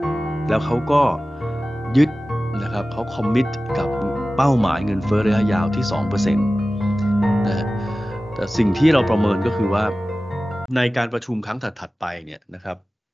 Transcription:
<<
  \new Staff \with { instrumentName = "Harp" } { \time 4/4 \key ees \mixolydian \tempo 4 = 67 << { des'''1 | c'''1 | bes''2 bes''2 | } \\ { <f'' g''>16 g''16 des'''16 f''16 ees''16 f''16 des'''16 g''16 des'''16 g''16 des'''16 f''16 ees''16 f''16 des'''16 g''16 | r16 f''16 c'''16 ees''16 des''16 ees''16 c'''16 f''16 c'''16 f''16 c'''16 ees''16 des''16 ees''16 c'''16 f''16~ | f''16 g''16 bes''16 des''16 c''16 des''16 bes''16 g''16 r16 f''16 bes''16 c''16 bes'16 c''16 bes''16 f''16 | } >> }
  \new Staff \with { instrumentName = "Harp" } { \clef bass \time 4/4 \key ees \mixolydian <ees, f des'>8 des'4 bes,8 des'8 bes,4 bes,8 | des,8 c'4 aes,8 c'8 aes,4 aes,8 | bes,,8 bes4 f,8 ges,8 bes4 des8 | }
>>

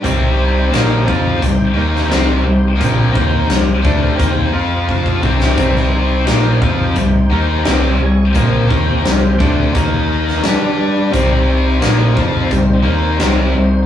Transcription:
<<
  \new Staff \with { instrumentName = "Tonewheel organ" } { \time 4/4 \key c \minor \tempo 4 = 86 <ees' g' c'' g''>1 | <c' g' c'' g''>2~ <c' g' c'' g''>8 <f' c'' f''>4 <ees' g' c'' g''>8~ | <ees' g' c'' g''>2.~ \tuplet 3/2 { <ees' g' c'' g''>8. <e' aes' des'' aes''>8 <c' g' c'' g''>16~ } | <c' g' c'' g''>2 <ees' bes' ees''>4 <d' g' d''>4 |
<g c' ees' c''>1 | }
  \new Staff \with { instrumentName = "Distorted electric guitar" } { \clef bass \time 4/4 \key c \minor <c g c'>4 <bes, f bes>8 <f c' f'>8 <c g>8 <ees bes ees'>8 <c g c'>8 <c g>8 | <bes, f bes>8 <ees bes ees'>8 <c g>8 <d a d'>8 <ees bes ees'>8 <f c' f'>4 <c g c'>8 | <c g c'>4 <bes, f bes>8 <f c' f'>8 <c g>8 <ees bes ees'>8 <c g c'>8 <c g>8 | <bes, f bes>8 <ees bes ees'>8 <c g>8 <d a d'>8 <ees bes ees'>4 <g d' g'>4 |
<c g c'>4 <bes, f bes>8 <f c' f'>8 <c g>8 <ees bes ees'>8 <c g c'>8 <c g>8 | }
  \new Staff \with { instrumentName = "Overdriven electric guitar" } { \clef bass \time 4/4 \key c \minor <c g c'>4 <bes, f bes>8 <f c' f'>8 <c g>8 <ees bes ees'>8 <c g c'>8 <c g>8 | <bes, f bes>8 <ees bes ees'>8 <c g>8 <d a d'>8 <ees bes ees'>8 <f c' f'>4 <c g c'>8 | <c g c'>4 <bes, f bes>8 <f c' f'>8 <c g>8 <ees bes ees'>8 <c g c'>8 <c g>8 | <bes, f bes>8 <ees bes ees'>8 <c g>8 <d a d'>8 <ees bes ees'>4 <g d' g'>4 |
<c g c'>4 <bes, f bes>8 <f c' f'>8 <c g>8 <ees bes ees'>8 <c g c'>8 <c g>8 | }
  \new Staff \with { instrumentName = "Fingered electric bass" } { \clef bass \time 4/4 \key c \minor c,4 bes,,8 f,8 c,8 ees,8 c,8 c,8 | bes,,8 ees,8 c,8 d,8 ees,8 f,4 c,8 | c,4 bes,,8 f,8 c,8 ees,8 c,8 c,8 | bes,,8 ees,8 c,8 d,8 ees,4 g,4 |
c,4 bes,,8 f,8 c,8 ees,8 c,8 c,8 | }
  \new DrumStaff \with { instrumentName = "Drums" } \drummode { \time 4/4 <hh bd>4 <hh sn>8 bd8 <hh bd>8. sn16 <hh sn>4 | <hh bd>8 bd8 <hh sn>8 bd8 <hh bd>4 bd16 bd16 bd16 sn16 | <hh bd>16 sn8. <hh sn>8 bd8 <hh bd>4 <hh sn>4 | <hh bd>8 bd8 <hh sn>8 bd8 <hh bd>8. sn16 <hh sn>4 |
<hh bd>4 <hh sn>8 bd8 <hh bd>4 <hh sn>4 | }
>>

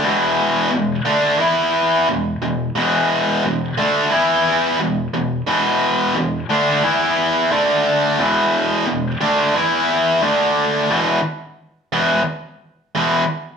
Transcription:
\new Staff \with { instrumentName = "Distorted electric guitar" } { \clef bass \time 4/4 \key d \mixolydian \tempo 4 = 88 <e, b, e>4 <e, b,>8 <d a d'>8 <e b e'>4 <e, b,>8 <e, b,>8 | <e, b, e>4 <e, b,>8 <d a d'>8 <e b e'>4 <e, b,>8 <e, b,>8 | <e, b, e>4 <e, b,>8 <d a d'>8 <e b e'>4 <d a d'>4 | <e, b, e>4 <e, b,>8 <d a d'>8 <e b e'>4 <d a d'>4 |
<e, b, e>8 r4 <e, b, e>8 r4 <e, b, e>8 r8 | }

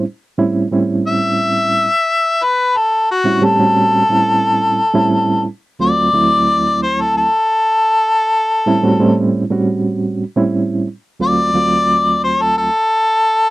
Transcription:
<<
  \new Staff \with { instrumentName = "Harmonica" } { \time 4/4 \key d \major \tempo 4 = 89 r4. e''2 b'8 | a'8 fis'8 a'2. | r8 d''4. c''16 a'16 a'4.~ | a'4. r2 r8 |
r8 d''4. c''16 a'16 a'4. | }
  \new Staff \with { instrumentName = "Reed electric piano" } { \time 4/4 \key d \major r8 <a, g bis cis' e'>8 <a, g bis cis' e'>4.~ <a, g bis cis' e'>16 r4 r16 | r8. <a, g bis cis' e'>16 <a, g bis cis' g'>16 <a, g bis cis' fis'>8. <a, g bis cis' e'>4 r16 <a, g bis cis' e'>8. | r8 <d, fis a c' eis'>8 <d, fis a c' e'>4.~ <d, fis a c' e'>16 r4 r16 | r8. <a, g bis cis' e'>16 <a, g bis cis' fis'>16 <a, g bis cis' e'>8. <a, g bis cis' fis'>4 r16 <a, g bis cis' e'>8. |
r8 <d, fis a c' eis'>8 <d, fis a c' eis'>4.~ <d, fis a c' eis'>16 r4 r16 | }
>>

